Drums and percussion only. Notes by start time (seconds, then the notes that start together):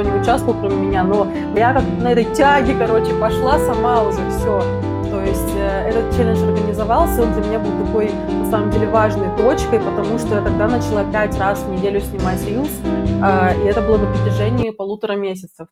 0.03 kick, snare
0.25 cross-stick, snare
0.47 snare
0.69 kick, snare
0.91 kick, snare
1.12 cross-stick, snare
1.35 snare
1.56 kick, snare
1.77 kick, cross-stick, snare
1.99 snare
2.21 snare
2.42 kick, snare
2.64 kick, cross-stick, snare
2.85 snare
3.07 cross-stick, snare
3.29 kick, snare
3.51 kick, snare
3.72 cross-stick, snare
3.94 snare
4.16 kick, snare
4.37 kick, snare
4.59 cross-stick, snare
4.82 snare
5.03 kick, snare
5.25 kick, cross-stick, snare
5.47 snare
5.68 snare
5.90 kick, snare
6.11 kick, cross-stick, snare
6.33 snare
6.55 cross-stick, snare
6.77 kick, snare
6.98 kick, snare
7.20 cross-stick, snare
7.42 snare
7.63 kick, snare
7.85 kick, snare
8.07 cross-stick, snare
8.28 snare
8.50 kick, snare
8.71 kick, cross-stick, snare
8.94 snare
9.15 snare
9.37 kick, snare
9.59 kick, cross-stick, snare
9.81 snare
10.03 cross-stick, snare
10.24 kick, snare
10.46 kick, snare
10.68 cross-stick, snare
10.90 snare
11.11 kick, snare
11.33 kick, snare
11.54 cross-stick, snare
11.76 snare
11.97 kick, snare
12.19 kick, cross-stick, snare, crash
12.41 snare
12.63 snare
12.84 kick, snare
13.05 kick, cross-stick, snare
13.27 snare
13.48 cross-stick, snare
13.70 kick, snare
13.92 kick, snare
14.14 cross-stick, snare
14.35 snare
14.57 kick, snare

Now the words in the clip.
не участвовал, кроме меня, но я как на этой тяге, короче, пошла сама уже, все, то есть э, этот челлендж организовался, он для меня был такой, на самом деле, важной точкой, потому что mm-hmm. я тогда начала пять раз в неделю снимать Reels, а, и это было на протяжении полутора месяцев.